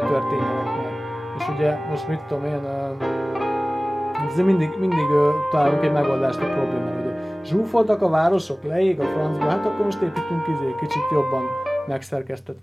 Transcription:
0.01 A#2 A#3 D4 G4 C5
0.06 C5
0.39 A#2 A#3 D4 G4 C5
0.66 A#4
1.40 G4
3.00 C3 C4 E4 G#4 A#4
3.35 C3 C4 G4
3.40 E4 G#4 A#4
4.15 A#4
4.92 C5
5.60 F3 C#5
5.64 D#4 G4 G#4 A#4 D5
6.04 D#5
6.38 F3 D#4 G4 G#4 C5 D#5
9.01 G3 D4 F4 A4 A#4 C5
9.39 G3 A#3 D4 F4 A4 C5 A5
10.16 A#4
10.91 C5
11.66 D5

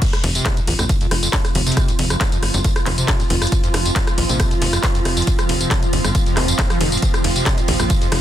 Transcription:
0.02 F3 C4 F4, kick, closed hi-hat, crash, ride, tambourine
0.13 cross-stick, closed hi-hat, tambourine
0.22 F1 D#2 F4, snare, open hi-hat, ride
0.35 C3 C6, closed hi-hat, tambourine
0.45 kick, cross-stick, snare, clap, closed hi-hat, ride
0.57 F2, closed hi-hat, ride, tambourine
0.67 A#1 D#2, open hi-hat, ride
0.72 F5
0.79 A#1 F2, cross-stick, closed hi-hat, tambourine
0.89 kick, closed hi-hat, ride, tambourine
1.01 F2, closed hi-hat, tambourine
1.11 F1, cross-stick, snare, open hi-hat, ride
1.23 F2, snare, closed hi-hat, tambourine
1.33 F2, kick, snare, clap, closed hi-hat, ride, tambourine
1.45 cross-stick, snare, closed hi-hat, tambourine
1.55 F1 D#2, open hi-hat, ride
1.66 C3, snare, closed hi-hat, tambourine
1.72 closed hi-hat
1.77 kick, cross-stick, closed hi-hat, ride, tambourine
1.88 F2, closed hi-hat, ride, tambourine
1.99 F1 D#2, open hi-hat, ride
2.10 F2, cross-stick, closed hi-hat, tambourine
2.21 kick, snare, clap, closed hi-hat, ride, tambourine
2.32 F2, closed hi-hat, ride, tambourine
2.43 G1, cross-stick, open hi-hat, ride
2.54 G1 F2, snare, closed hi-hat, tambourine
2.64 F2, kick, closed hi-hat, ride, tambourine
2.76 cross-stick, closed hi-hat, tambourine
2.86 F1 D#2, clap, open hi-hat, ride
2.98 C3, closed hi-hat, ride, tambourine
3.08 kick, cross-stick, snare, clap, closed hi-hat, ride, tambourine
3.20 F2, snare, closed hi-hat, tambourine
3.30 F1 D#2, open hi-hat, ride
3.42 F2, cross-stick, snare, closed hi-hat, tambourine
3.47 closed hi-hat
3.52 kick, closed hi-hat, ride, tambourine
3.64 F2, closed hi-hat, tambourine
3.74 F1, cross-stick, snare, open hi-hat, ride
3.85 F2, closed hi-hat, tambourine
3.96 F2, kick, snare, clap, closed hi-hat, ride, tambourine
4.07 cross-stick, closed hi-hat, ride, tambourine
4.18 A#1 D#2, open hi-hat, ride
4.29 A#1 C3, closed hi-hat, tambourine
4.40 kick, cross-stick, closed hi-hat, ride, tambourine
4.51 F2, closed hi-hat, tambourine
4.62 F1 D#2, snare, open hi-hat, ride
4.73 F2, cross-stick, snare, closed hi-hat, tambourine
4.83 kick, snare, clap, closed hi-hat, ride, tambourine
4.95 F2, snare, closed hi-hat, tambourine
5.05 F1, cross-stick, open hi-hat, ride
5.17 F2, snare, closed hi-hat, tambourine
5.22 closed hi-hat
5.27 F2, kick, closed hi-hat, ride, tambourine
5.39 cross-stick, closed hi-hat, ride, tambourine
5.49 F1 D#2, open hi-hat, ride
5.61 C3, closed hi-hat, tambourine
5.71 kick, cross-stick, snare, clap, closed hi-hat, ride, tambourine
5.83 F2, closed hi-hat, ride, tambourine
5.93 G1 D#2, open hi-hat, ride
6.04 G1 F2, cross-stick, snare, closed hi-hat, tambourine
6.15 kick, closed hi-hat, ride, tambourine
6.26 F2, closed hi-hat, tambourine
6.37 F1 D#2, cross-stick, clap, open hi-hat, ride
6.48 F2, closed hi-hat, ride, tambourine
6.59 F2, kick, snare, clap, closed hi-hat, ride
6.70 F3, cross-stick, snare, closed hi-hat, tambourine
6.81 F1 D#3, open hi-hat, ride
6.92 G#2, snare, closed hi-hat, tambourine
6.97 closed hi-hat
7.02 F2, kick, closed hi-hat, ride, tambourine
7.14 cross-stick, closed hi-hat, tambourine
7.24 F1 D#2, snare, open hi-hat, ride
7.36 C3, closed hi-hat, tambourine
7.46 kick, cross-stick, snare, clap, closed hi-hat, ride, tambourine
7.58 F2, closed hi-hat, ride, tambourine
7.68 A#1 D#2, open hi-hat, ride
7.80 A#1 F2, cross-stick, closed hi-hat, tambourine
7.90 kick, closed hi-hat, ride, tambourine
8.02 F2, closed hi-hat, tambourine
8.12 F1, cross-stick, snare, open hi-hat, ride

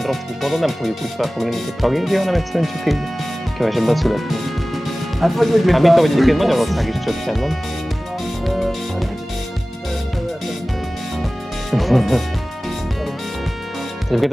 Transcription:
Already playing: C#3 F#3 A#3 C#4 F#4 F5, riser
0.01 closed hi-hat, tambourine
0.13 snare, closed hi-hat, tambourine
0.28 closed hi-hat, tambourine
0.41 F#4, cross-stick, open hi-hat, tambourine
0.56 closed hi-hat, tambourine
0.69 snare, closed hi-hat, tambourine
0.84 closed hi-hat, tambourine
0.97 open hi-hat, tambourine
1.12 closed hi-hat, tambourine
1.23 C#4, snare, closed hi-hat, tambourine
1.40 closed hi-hat
1.52 F3 F#3 A#3 C#4 F#4, open hi-hat, tambourine
1.67 closed hi-hat, tambourine
1.79 D#3 F#3 A#3 C#4 F#4 A#4 D#5, kick, snare, closed hi-hat, tambourine
1.95 closed hi-hat, tambourine
2.07 F#4, snare, open hi-hat, tambourine
2.23 closed hi-hat, tambourine
2.35 kick, snare, closed hi-hat, tambourine
2.51 closed hi-hat, tambourine
2.63 F#4, snare, open hi-hat, tambourine
2.78 closed hi-hat, tambourine
2.90 D#3 F#3 A#3 C#4 F#4, kick, snare, closed hi-hat, tambourine
3.07 closed hi-hat, tambourine
3.19 snare, open hi-hat, tambourine
3.34 closed hi-hat, tambourine
3.46 D#4, kick, snare, closed hi-hat, tambourine
3.62 closed hi-hat
3.74 snare, open hi-hat, tambourine
3.90 closed hi-hat, tambourine
4.01 D#3 F3 A#3 C#4 F4 B4 C#5, kick, snare, closed hi-hat, tambourine
4.17 snare, closed hi-hat, tambourine
4.30 G#4, snare, open hi-hat, tambourine
4.46 snare, closed hi-hat, tambourine
4.56 D#3 F3 A#3 C#4 F4, kick, snare, closed hi-hat, tambourine
4.73 snare, closed hi-hat, tambourine
4.85 G#4, snare, open hi-hat, tambourine
5.01 snare, closed hi-hat
5.12 D#3 F3 A#3 C#4 F4, kick, snare, closed hi-hat, tambourine
5.21 snare
5.29 snare, open hi-hat, tambourine
5.35 snare
5.40 D#3 F3 A#3 C#4 F4, snare, open hi-hat, tambourine
5.49 snare
5.57 snare, closed hi-hat, tambourine
5.62 snare
5.68 D#3 F3 A#3 C#4 F4, kick, snare, closed hi-hat, tambourine
5.77 snare
5.84 snare, closed hi-hat, tambourine
5.91 snare
5.96 D#3 F3 A#3 C#4 F4, snare, open hi-hat, tambourine
6.04 snare
6.12 snare, closed hi-hat
6.18 snare
6.23 D#2 D#3 F#3 A#3 C#4 F#4 G#4 D#5, kick, closed hi-hat, crash, tambourine
6.39 D#1, cross-stick, closed hi-hat, tambourine
6.52 open hi-hat, tambourine
6.67 D#2, closed hi-hat, tambourine
6.80 F#4, kick, snare, closed hi-hat, tambourine
6.95 closed hi-hat, tambourine
7.08 D#1, cross-stick, open hi-hat, tambourine
7.23 closed hi-hat, tambourine
7.35 C#2 F#4, kick, closed hi-hat
7.51 D#2, cross-stick, closed hi-hat, tambourine
7.63 D#2, open hi-hat, tambourine
7.78 closed hi-hat, tambourine
7.90 D#4, kick, snare, closed hi-hat, tambourine
8.06 closed hi-hat
8.18 F#1 F3 F#3 A#3 C#4 F4 F5, open hi-hat, tambourine
8.34 F#1, closed hi-hat, tambourine
8.46 F#2 F#3 A#3 C#4 F4 A#4, kick, closed hi-hat, tambourine
8.61 F#1, cross-stick, closed hi-hat, tambourine
8.74 open hi-hat, tambourine
8.89 F#2, closed hi-hat, tambourine
9.02 kick, snare, closed hi-hat, tambourine
9.18 closed hi-hat, tambourine
9.29 F#1, open hi-hat, tambourine
9.45 closed hi-hat, tambourine
9.57 kick, closed hi-hat, tambourine
9.73 closed hi-hat, tambourine
9.85 C#2, open hi-hat, tambourine
10.00 closed hi-hat, tambourine
10.13 A#2, kick, snare, closed hi-hat
10.29 closed hi-hat
10.41 F3 F#3 A#3 C#4 F4, open hi-hat, tambourine
10.56 closed hi-hat, tambourine
10.68 D#2 D#3 F#3 A#3 C#4 F#4 D#5, kick, closed hi-hat, tambourine
10.83 D#1, cross-stick, closed hi-hat, tambourine
10.97 open hi-hat, tambourine
11.12 D#2, closed hi-hat, tambourine
11.24 G#4, kick, snare, closed hi-hat, tambourine
11.40 closed hi-hat, tambourine
11.52 D#1 G#4, cross-stick, open hi-hat, tambourine
11.67 closed hi-hat, tambourine
11.79 C#2 F#4, kick, closed hi-hat, tambourine
11.95 D#2, cross-stick, closed hi-hat, tambourine
12.08 D#2, open hi-hat, tambourine
12.23 closed hi-hat, tambourine
12.34 D#4, kick, snare, closed hi-hat, tambourine
12.51 closed hi-hat
12.63 D#1 D#3 F#3 A#3 C#4 D#4 F4, open hi-hat, tambourine
12.78 D#1, closed hi-hat, tambourine
12.90 C#2 F3 G#3 B3 C#4 F4 G#4 C#5, kick, closed hi-hat, tambourine
13.06 C#3, cross-stick, closed hi-hat, tambourine
13.18 A#4, open hi-hat, tambourine
13.34 C#2, closed hi-hat, tambourine
13.46 kick, snare, closed hi-hat, tambourine
13.62 closed hi-hat, tambourine
13.74 C#3, open hi-hat, tambourine
13.89 closed hi-hat, tambourine
14.02 kick, closed hi-hat, tambourine
14.18 closed hi-hat, tambourine

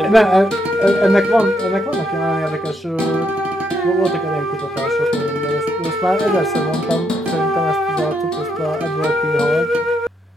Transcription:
Already playing: F4 G4
0.34 riq
0.50 A#4, riq
0.58 A4
0.65 A#4
0.73 A#4
0.81 A#4
0.87 A#4, riq
0.96 A#4
1.03 A#4
1.10 A#4
1.18 A#4
1.25 A#4
1.40 A#4
1.57 A4, riq
1.92 G4, riq
2.47 riq
2.65 riq
2.99 G4, riq
3.06 G4
3.14 G4
3.22 G4
3.28 G4
3.37 G4
3.45 G4
3.52 G4
3.60 G4
3.70 F4, riq
4.05 G4, riq
4.59 riq
4.77 A#4, riq
5.06 A#4
5.13 A4, riq
5.20 A4
5.28 A4
5.36 A4
5.43 A4
5.48 A4, riq
5.67 A#4
5.84 A4, riq
6.19 G4, riq
6.28 F4
6.34 G4
6.55 riq
6.74 riq
6.83 A4
6.91 riq
7.10 riq
7.26 G4, riq
7.97 F4, riq
8.04 G4
8.11 F4
8.32 G4, riq
8.40 A4
8.49 G4
8.56 A4
8.65 G4
8.74 A4
8.81 G4
8.86 riq
9.04 A#4, riq
9.39 riq
9.75 A#4

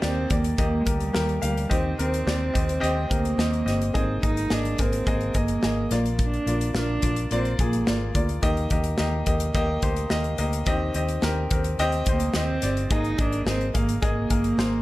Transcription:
Already playing: D#3 A#3 G4 D#5
0.02 D#2 A#3 C4 G4 D5, snare
0.30 D#2 A#3 G4 D5, kick, closed hi-hat
0.44 closed hi-hat
0.58 D#2 A#3 G4 D#5, kick, closed hi-hat
0.81 G#3
0.86 D2 G3 A#3 G4 A#4, kick, closed hi-hat
1.00 closed hi-hat
1.13 D#2 A#3 G4 A#4, snare
1.29 closed hi-hat
1.41 D2 G3 A#3 G4 F5, closed hi-hat
1.57 closed hi-hat
1.69 D#2 D#3 C4 G4 D#5, kick, closed hi-hat
1.98 D#2 C4 G4 A#4, closed hi-hat
2.14 closed hi-hat
2.27 D#2 C4 G4 D5, snare
2.53 D#2 C4 G4 D#5, kick, closed hi-hat
2.69 closed hi-hat
2.80 D#2 C4 G4 D#5, closed hi-hat
3.10 D2 A#3 C4 G4 A#4, kick, closed hi-hat
3.25 closed hi-hat
3.38 D#2 C4 G4 D#5, snare
3.53 closed hi-hat
3.66 G1 C4 G4 D#5, snare, closed hi-hat
3.82 closed hi-hat
3.94 G#1 G#2 A#3 C4 G#4 D#5, kick, closed hi-hat
4.23 G#1 A#3 D#4 G#4 D#5, kick, closed hi-hat
4.37 closed hi-hat
4.50 G#1 A#3 D4 G#4 D#5, snare
4.65 closed hi-hat
4.78 G#1 A#3 C4 G#4 A#4, kick, closed hi-hat
4.93 closed hi-hat
5.07 G#1 A#3 G#4 D#5, kick, closed hi-hat
5.21 closed hi-hat
5.34 G1 A#3 G#4 D#5, kick, closed hi-hat
5.48 closed hi-hat
5.63 G#1 A#3 G#4 D#5, snare
5.91 A#1 A#2 A#3 F4 D5, snare, closed hi-hat
6.06 closed hi-hat
6.19 D4, kick, closed hi-hat
6.34 closed hi-hat
6.46 A#1 A#3 F4 D5, closed hi-hat
6.61 closed hi-hat
6.74 A#1 A#3 D4 F4 A#4, snare
7.02 A#1 A#3 F4 D5, kick, closed hi-hat
7.16 closed hi-hat
7.31 A#1 A#3 C4 F4 D5, closed hi-hat
7.45 closed hi-hat
7.59 A#1 A#3 F4 G#4, kick, closed hi-hat
7.73 closed hi-hat
7.87 G#1 A#3 F4 D5, snare
8.15 D2 A#3 F4 D5, kick, closed hi-hat
8.29 closed hi-hat
8.42 D#2 D#3 A#3 G4 D#5, kick, closed hi-hat
8.57 closed hi-hat
8.70 D#2 A#3 G4 D#5, kick, closed hi-hat
8.84 closed hi-hat
8.98 D#2 A#3 G4 D#5, snare
9.26 D#2 A#3 G4 D#5, kick, closed hi-hat
9.40 closed hi-hat
9.55 D#2 A#3 G4 D#5, kick, closed hi-hat
9.82 D2 A#3 G4 C5, kick, closed hi-hat
9.96 closed hi-hat
10.10 D#2 A#3 G4 D#5, snare
10.24 closed hi-hat
10.38 D2 A#3 G4 D#5, closed hi-hat
10.53 closed hi-hat
10.66 D#2 D#3 C4 G4 D#5, kick, closed hi-hat
10.94 D#2 C4 G4 D#5, closed hi-hat
11.09 closed hi-hat
11.22 D#2 C4 G4 A#4, snare
11.51 D#2 C4 G4 A#4, kick, closed hi-hat
11.64 closed hi-hat
11.79 D#2 C4 G4 D#5, closed hi-hat
11.92 closed hi-hat
12.06 D2 A#3 C4 G4 C5, kick, closed hi-hat
12.20 closed hi-hat
12.34 D#2 C4 G4 D#5, snare
12.62 G1 C4 G4 D5, snare, closed hi-hat
12.77 closed hi-hat
12.90 G#1 G#2 A#3 D#4 G#4 D#5, kick, closed hi-hat
13.04 closed hi-hat
13.18 G#1 A#3 D4 G#4 D#5, kick, closed hi-hat
13.33 closed hi-hat
13.46 G#1 A#3 C4 G#4 D#5, snare
13.61 closed hi-hat
13.74 G#1 A#3 G#4 F5, kick, closed hi-hat
13.89 closed hi-hat
14.02 G#1 A#3 G#4 D#5, kick, closed hi-hat
14.30 G1 A#3 G#4 A#4, kick, closed hi-hat
14.44 closed hi-hat
14.58 G#1 A#3 G#4 C5, snare

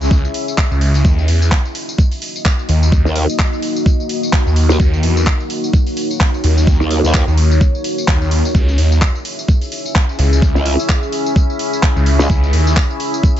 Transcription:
Already playing: C#2 C#4 E4 G#4 E5
0.01 tambourine
0.11 kick, tambourine
0.25 tambourine
0.34 open hi-hat
0.48 tambourine
0.58 kick, clap, tambourine
0.71 C#2, tambourine
0.81 open hi-hat
0.94 open hi-hat, tambourine
1.05 D#2 A#3 D#4 F#4 D#5, kick, tambourine
1.19 tambourine
1.28 E2, open hi-hat
1.42 tambourine
1.52 kick, clap, tambourine
1.65 tambourine
1.75 open hi-hat
1.89 tambourine
1.98 kick, tambourine
2.12 open hi-hat, tambourine
2.22 open hi-hat
2.36 tambourine
2.45 kick, clap, tambourine
2.59 tambourine
2.69 D#2, open hi-hat
2.83 tambourine
2.92 kick, tambourine
3.05 D#2, tambourine
3.16 open hi-hat
3.29 tambourine
3.39 kick, clap
3.53 tambourine
3.62 open hi-hat
3.76 tambourine
3.86 kick, tambourine
4.00 tambourine
4.09 open hi-hat
4.23 tambourine
4.33 kick, clap, tambourine
4.46 D#2, tambourine
4.56 open hi-hat
4.69 D#2, tambourine
4.80 D#2 C#5, kick, tambourine
4.94 tambourine
5.03 E2, open hi-hat
5.17 tambourine
5.27 kick, clap
5.40 tambourine
5.50 open hi-hat
5.64 tambourine
5.73 kick, tambourine
5.87 open hi-hat, tambourine
5.97 open hi-hat
6.11 tambourine
6.20 kick, clap, tambourine
6.34 tambourine
6.44 D#2, open hi-hat
6.58 tambourine
6.67 kick, tambourine
6.80 D#2, tambourine
6.91 open hi-hat
7.04 D#2, tambourine
7.14 kick, clap, tambourine
7.27 D#2, tambourine
7.38 open hi-hat
7.51 tambourine
7.61 kick, tambourine
7.75 tambourine
7.84 open hi-hat
7.98 tambourine
8.08 D#2, kick, clap
8.21 D#2, tambourine
8.31 open hi-hat
8.45 tambourine
8.55 C#2 C#4 E4 G#4 E5, kick, tambourine
8.69 tambourine
8.78 D#2, open hi-hat
8.92 tambourine
9.02 kick, clap, tambourine
9.15 tambourine
9.25 open hi-hat
9.39 tambourine
9.48 kick, tambourine
9.62 open hi-hat, tambourine
9.72 open hi-hat
9.86 tambourine
9.95 kick, clap, tambourine
10.09 tambourine
10.19 C#2, open hi-hat
10.33 tambourine
10.42 kick, tambourine
10.55 C#2, tambourine
10.66 open hi-hat
10.79 tambourine
10.89 kick, clap
11.03 tambourine
11.12 open hi-hat
11.26 tambourine
11.36 kick, tambourine
11.50 tambourine
11.59 open hi-hat
11.73 tambourine
11.83 kick, clap, tambourine
11.96 C#2, tambourine
12.06 open hi-hat
12.19 C#2, tambourine
12.30 C#2, kick, tambourine
12.44 tambourine
12.53 D#2, open hi-hat
12.67 tambourine
12.76 kick, clap
12.90 tambourine
13.00 open hi-hat
13.14 tambourine
13.23 kick, tambourine
13.36 open hi-hat

